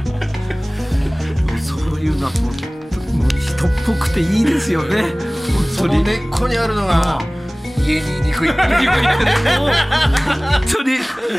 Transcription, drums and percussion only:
0.06 shaker
0.22 shaker
0.28 shaker
0.34 finger snap, shaker
0.42 shaker
0.63 shaker
0.79 shaker
0.91 kick, shaker
1.20 shaker
1.36 kick, shaker
1.48 finger snap, shaker
1.77 kick, shaker
1.93 shaker
2.06 kick, shaker
2.22 finger snap
2.34 kick, shaker
2.44 shaker
2.50 shaker
2.54 shaker
2.63 finger snap, shaker
2.92 shaker
3.08 shaker
3.20 kick, shaker
3.36 claves
3.49 shaker
3.65 kick, shaker
3.78 finger snap, shaker
4.06 kick, claves, shaker
4.22 shaker
4.24 shaker
4.28 shaker
4.31 shaker
4.32 shaker
4.35 shaker
4.63 shaker
4.79 claves, shaker
4.91 finger snap, shaker
5.20 shaker
5.36 shaker
5.48 kick, claves, shaker
5.77 shaker
5.93 kick, shaker
6.05 finger snap, shaker
6.21 claves
6.34 kick, shaker
6.51 shaker
6.63 shaker
6.79 finger snap
6.91 kick, claves, shaker
7.08 shaker
7.20 finger snap, shaker
7.49 shaker
7.64 claves, shaker
7.77 kick, shaker
8.06 shaker
8.22 kick, shaker
8.34 finger snap, claves, shaker
8.63 kick, shaker
8.79 shaker
8.91 shaker
9.07 claves
9.20 shaker
9.36 shaker
9.48 finger snap, shaker
9.77 claves, shaker
9.93 shaker
10.06 kick, shaker
10.34 shaker
10.50 kick, claves, shaker
10.62 finger snap, shaker

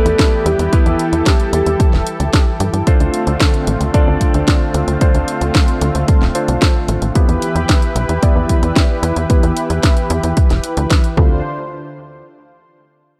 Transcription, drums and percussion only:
0.06 closed hi-hat
0.19 kick, snare, closed hi-hat
0.46 closed hi-hat
0.59 closed hi-hat
0.73 kick, closed hi-hat
0.86 closed hi-hat
0.99 closed hi-hat
1.13 closed hi-hat
1.26 kick, snare, closed hi-hat
1.40 closed hi-hat
1.53 closed hi-hat
1.66 closed hi-hat
1.80 kick, closed hi-hat
1.93 snare
2.07 closed hi-hat
2.20 closed hi-hat
2.33 kick, snare, closed hi-hat
2.60 closed hi-hat
2.74 closed hi-hat
2.87 kick, closed hi-hat
3.00 closed hi-hat
3.14 closed hi-hat
3.27 closed hi-hat
3.40 kick, snare, closed hi-hat
3.54 closed hi-hat
3.67 closed hi-hat
3.81 closed hi-hat
3.94 kick, closed hi-hat
4.21 kick, closed hi-hat
4.34 closed hi-hat
4.48 kick, snare, closed hi-hat
4.74 closed hi-hat
4.88 closed hi-hat
5.01 kick, closed hi-hat
5.15 closed hi-hat
5.28 closed hi-hat
5.41 closed hi-hat
5.55 kick, snare, closed hi-hat
5.68 closed hi-hat
5.81 closed hi-hat
5.95 closed hi-hat
6.08 kick, closed hi-hat
6.22 snare
6.35 closed hi-hat
6.48 closed hi-hat
6.62 kick, snare, closed hi-hat
6.88 closed hi-hat
7.02 closed hi-hat
7.15 kick, closed hi-hat
7.29 closed hi-hat
7.42 closed hi-hat
7.56 closed hi-hat
7.69 kick, snare, closed hi-hat
7.82 closed hi-hat
7.96 closed hi-hat
8.09 closed hi-hat
8.23 kick, closed hi-hat
8.49 kick, closed hi-hat
8.63 closed hi-hat
8.76 kick, snare, closed hi-hat
9.03 closed hi-hat
9.16 closed hi-hat
9.30 kick, closed hi-hat
9.43 closed hi-hat
9.57 closed hi-hat
9.70 closed hi-hat
9.83 kick, snare, closed hi-hat
9.97 closed hi-hat
10.10 closed hi-hat
10.23 closed hi-hat
10.37 kick, closed hi-hat
10.50 snare, closed hi-hat
10.64 closed hi-hat
10.77 closed hi-hat
10.90 kick, snare, closed hi-hat
11.04 closed hi-hat
11.17 kick

